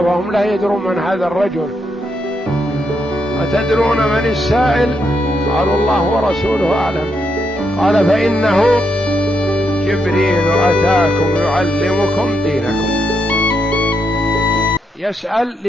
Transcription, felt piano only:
0.00 2.43 E2 soft
0.00 2.00 B4 soft
0.07 0.42 B3 soft
0.30 0.64 G4 soft
0.51 0.85 F#4 soft
0.73 1.08 B3 soft
0.96 1.59 G4 soft
1.38 1.73 B3 soft
1.60 1.95 G4 soft
1.82 2.16 F#4 soft
2.02 2.37 B3 soft
2.24 2.46 G4 soft
2.46 4.98 D2 medium
2.67 3.01 C#3 soft
2.89 3.23 A4 soft
3.10 3.44 F#4 soft
3.31 3.66 C#3 soft
3.53 4.15 A4 soft
3.94 4.29 C#3 soft
4.16 4.51 A4 soft
4.37 4.72 F#4 soft
4.58 4.93 C#3 soft
4.79 5.14 A4 soft
5.02 7.53 D2 medium
5.24 5.58 C#4 soft
5.46 5.79 A4 soft
5.67 6.00 F#4 soft
5.88 6.21 C#4 soft
6.08 6.69 A4 soft
6.50 6.84 C#4 soft
6.71 7.05 A4 soft
6.93 7.27 F#4 soft
7.14 7.48 C#4 soft
7.37 7.57 A4 soft
7.59 10.06 G2 medium
7.81 8.13 D4 soft
8.01 8.34 A4 medium
8.22 8.55 G4 soft
8.43 8.76 D4 soft
8.65 9.25 A4 soft
9.06 9.39 D4 soft
9.27 9.60 A4 soft
9.47 9.80 G4 soft
9.68 10.01 D4 soft
9.90 10.23 A4 medium
10.12 12.62 G2 medium
10.33 10.65 D4 soft
10.55 10.87 A4 medium
10.75 11.07 G4 soft
10.96 11.28 D4 medium
11.18 11.79 A4 medium
11.59 11.92 D4 medium
11.80 12.14 A4 medium
12.02 12.35 G4 medium
12.23 12.57 D4 soft
12.44 12.65 A4 medium
12.67 14.77 A2 medium
12.88 13.21 C#4 soft
13.09 13.42 A4 medium
13.31 13.64 E4 medium
13.51 13.84 C#4 medium
13.72 14.33 A4 soft
14.14 14.47 C#4 soft
14.35 14.68 A4 soft
14.55 14.77 E4 soft

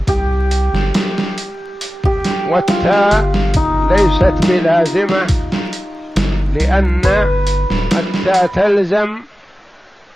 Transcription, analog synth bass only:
0.08 0.69 C2 loud
0.72 0.91 G1 medium
3.11 4.17 G1 loud
4.21 4.40 G1 medium
6.16 6.54 G1 loud
6.59 6.98 C2 loud
7.04 7.65 G1 loud
7.70 7.88 D1 medium

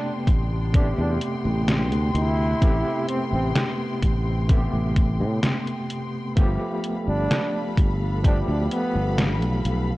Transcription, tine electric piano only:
0.00 0.68 C3 loud
0.00 0.69 A3 medium
0.00 0.69 B3 medium
0.00 0.70 G4 loud
0.73 2.56 C3 medium
0.73 2.56 A3 medium
0.73 2.57 B3 medium
0.73 2.57 G4 loud
2.61 4.44 C3 medium
2.61 4.44 A3 medium
2.61 4.44 B3 medium
2.61 4.45 G4 loud
4.48 6.31 C3 medium
4.48 6.31 A3 medium
4.48 6.32 B3 medium
4.48 6.32 G4 loud
6.36 8.18 F3 medium
6.36 8.19 A3 medium
6.36 8.19 B3 medium
6.36 8.20 G4 loud
8.22 9.97 F3 medium
8.22 9.97 A3 medium
8.22 9.97 B3 medium
8.22 9.97 G4 loud

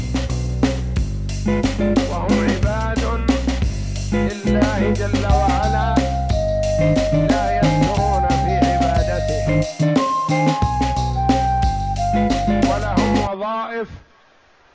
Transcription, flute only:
5.31 5.84 G5 medium
5.82 6.30 F5 medium
6.31 7.33 D#5 loud
7.31 7.63 F5 medium
7.63 7.94 G#5 medium
7.97 8.49 G5 loud
8.48 8.99 F5 loud
8.97 9.70 D#5 loud
9.97 10.28 C6 loud
10.30 11.10 G#5 loud
11.15 11.93 G5 loud
11.98 12.60 F5 medium
12.65 12.72 F5 medium
12.98 13.27 G#5 loud

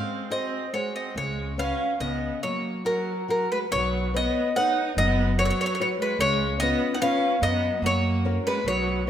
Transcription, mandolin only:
0.00 0.28 F5 medium
0.32 0.71 D#5 medium
0.74 0.94 C#5 medium
0.96 1.15 D#5 medium
1.18 1.56 C#5 medium
1.59 1.99 F5 medium
2.00 2.43 D#5 medium
2.43 2.83 C#5 medium
2.86 3.27 A#4 medium
3.30 3.51 A#4 medium
3.52 3.57 B4 medium
3.72 4.16 C#5 medium
4.17 4.54 D#5 medium
4.56 4.99 F#5 medium
4.98 5.38 D#5 medium
5.39 5.44 C#5 medium
5.45 5.49 C#5 medium
5.50 5.59 C#5 medium
5.61 5.65 C#5 medium
5.66 5.73 C#5 medium
5.75 5.80 C#5 medium
5.82 5.89 C#5 medium
6.02 6.20 B4 medium
6.21 6.58 C#5 medium
6.60 6.96 D#5 medium
6.94 7.01 F#5 medium
7.02 7.44 F5 medium
7.43 7.81 D#5 medium
7.86 8.43 C#5 medium
8.47 8.66 B4 medium
8.68 9.06 C#5 medium

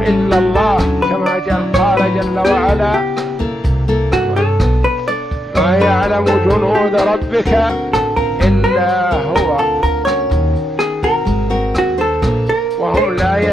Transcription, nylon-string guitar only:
0.00 0.75 A2 medium
0.06 0.74 G3 medium
0.06 0.74 C#4 medium
0.06 0.74 E4 medium
0.77 1.71 D3 medium
0.77 1.25 F#3 soft
0.77 1.26 C#4 medium
0.77 1.26 E4 medium
1.50 1.94 F#3 medium
1.50 1.94 C#4 medium
1.50 1.94 E4 medium
1.74 2.67 A2 medium
1.98 2.42 F#3 medium
1.98 2.42 C#4 medium
1.98 2.42 E4 medium
2.46 3.37 B3 medium
2.46 3.37 E4 medium
2.46 3.37 G4 medium
2.68 3.62 C#3 medium
3.39 3.84 A#3 medium
3.39 3.84 E4 medium
3.39 3.84 A4 medium
3.64 4.57 C3 medium
3.88 4.32 A#3 medium
3.88 4.32 E4 medium
3.88 4.32 A4 medium
4.37 5.07 D4 medium
4.37 5.08 A4 medium
4.37 5.28 C#5 medium
4.61 5.53 B3 soft
5.09 5.76 D4 medium
5.09 5.76 A4 medium
5.56 6.48 F#3 medium
5.80 6.23 D4 medium
5.80 6.23 A4 medium
5.80 6.24 C#5 medium
6.26 6.94 D#4 medium
6.26 6.94 G4 soft
6.26 6.94 C5 medium
6.51 7.44 A3 medium
6.98 7.44 D#4 medium
6.98 7.44 G4 medium
6.98 7.44 C5 medium
7.45 8.39 D3 medium
7.45 7.60 C4 medium
7.45 7.60 F#4 medium
7.45 7.60 A#4 medium
7.69 8.13 C4 medium
7.69 8.13 F#4 medium
7.69 8.13 A#4 medium
8.16 8.84 C4 medium
8.16 8.85 F4 medium
8.16 8.85 A#4 medium
8.39 9.33 G3 medium
9.11 9.55 C4 medium
9.11 9.56 F4 medium
9.11 9.56 A#4 medium
9.35 10.28 D3 medium
9.58 10.03 C4 medium
9.58 10.03 F4 medium
9.58 10.03 A#4 medium
10.06 10.98 C#4 medium
10.06 10.99 F#4 medium
10.06 10.99 A#4 medium
10.30 11.23 D#3 medium
11.03 11.47 C4 medium
11.03 11.47 F#4 medium
11.03 11.47 A#4 medium
11.25 12.19 G#3 medium
11.50 11.94 C4 medium
11.50 11.94 F#4 medium
11.50 11.94 A#4 medium
11.98 12.90 D4 medium
11.98 12.90 C5 medium
12.22 13.15 A#3 medium
12.94 13.38 D4 medium
12.94 13.38 A4 medium
12.94 13.38 C5 medium
13.18 13.51 F3 medium
13.42 13.51 D4 medium
13.42 13.51 A4 medium
13.42 13.51 C5 medium

